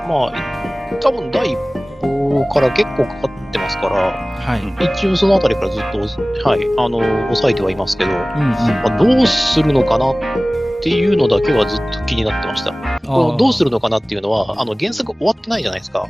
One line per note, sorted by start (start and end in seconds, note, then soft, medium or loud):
0.00 1.99 D#1 medium
0.00 0.31 A#3 medium
0.00 0.31 D4 medium
0.00 0.32 D#4 medium
0.00 0.32 F4 medium
0.00 0.33 G4 medium
0.33 1.29 A#3 medium
0.33 1.29 D4 medium
0.33 1.30 D#4 medium
0.33 1.30 F4 medium
0.33 1.31 G4 medium
0.64 0.92 D5 medium
0.91 1.35 A#4 medium
1.33 1.44 A#3 medium
1.33 1.45 D4 medium
1.33 1.45 D#4 medium
1.33 1.45 F4 medium
1.33 1.45 G4 medium
1.33 1.71 C5 medium
1.75 2.03 D5 medium
2.01 4.21 F1 medium
2.01 2.28 F5 loud
2.31 3.92 F5 medium
2.55 3.51 G#3 medium
2.55 3.52 C4 medium
2.55 3.52 D#4 medium
2.55 3.53 F4 medium
2.59 3.53 G4 medium
3.55 3.92 G#3 medium
3.55 3.93 C4 medium
3.55 3.93 D#4 medium
3.55 3.93 F4 medium
3.55 3.94 A#4 medium
3.94 4.75 A#3 medium
3.94 4.76 C4 medium
3.94 4.76 D4 medium
3.94 4.77 F4 medium
3.94 4.77 G#4 medium
4.24 6.43 A#1 medium
4.77 5.73 A#3 medium
4.77 5.74 C4 medium
4.77 5.74 D4 medium
4.77 5.75 F4 medium
4.77 5.75 G#4 medium
4.77 5.35 D5 loud
5.35 6.21 C5 loud
5.77 5.89 A#3 medium
5.77 5.89 C4 medium
5.77 5.89 D4 medium
5.77 5.89 F4 medium
5.77 5.90 G#4 medium
6.18 6.46 A#4 medium
6.45 8.65 F1 medium
6.45 7.01 G#4 medium
6.99 7.95 G#3 medium
6.99 7.02 C4 medium
6.99 7.96 D#4 medium
6.99 7.97 F4 medium
6.99 7.27 G4 medium
6.99 7.97 G5 medium
7.30 7.81 G#4 medium
7.99 8.37 G#3 medium
7.99 8.37 C4 medium
7.99 8.37 D#4 medium
7.99 8.37 F4 medium
7.99 8.38 A#4 loud
8.39 8.65 A#3 medium
8.39 8.67 D4 medium
8.39 8.67 D#4 medium
8.39 8.67 F4 medium
8.39 8.68 G4 medium
8.67 9.04 D#1 loud
8.67 9.18 A#3 medium
8.67 9.19 D#4 medium
8.67 9.19 F4 medium
8.67 9.19 G4 loud
8.67 9.24 D#5 loud
9.10 9.45 D#1 loud
9.21 10.18 A#3 medium
9.21 10.18 D4 medium
9.21 10.19 D#4 medium
9.21 10.19 F4 medium
9.21 10.20 G4 medium
9.21 9.79 D5 loud
9.51 10.01 G1 medium
9.80 10.37 C5 loud
10.06 10.71 D#1 loud
10.21 10.33 A#3 medium
10.21 10.33 D4 medium
10.21 10.33 D#4 medium
10.21 10.34 F4 medium
10.21 10.34 G4 medium
10.35 10.90 A#4 loud
10.78 10.87 D#1 medium
10.91 11.17 G#4 loud
11.19 12.81 G#4 medium
11.33 11.68 F1 loud
11.44 12.26 G#3 medium
11.44 11.47 C4 medium
11.44 12.27 D#4 medium
11.44 12.27 F4 medium
11.44 12.28 G5 medium
11.73 12.00 G#1 medium
12.01 12.22 C2 loud
12.28 12.40 A#1 medium
12.28 12.81 G#3 medium
12.28 12.81 C4 medium
12.28 12.82 D#4 medium
12.28 12.82 F4 medium
12.28 12.82 G5 medium
12.83 12.96 C2 medium
12.83 12.98 A#3 medium
12.83 12.98 C4 medium
12.83 12.98 D4 medium
12.83 12.98 F4 medium
12.83 12.98 G#4 medium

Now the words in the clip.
まあ、い多分第一報から結構かかってますから、はい。うん一応そのあたりからずっと、はい、あの、抑えてはいますけど、うんうん、うんまあ、どうするのかなっていうのだけはずっと気になってました。このどうするるのかなっていうのは、あの、原作終わってないじゃないですか。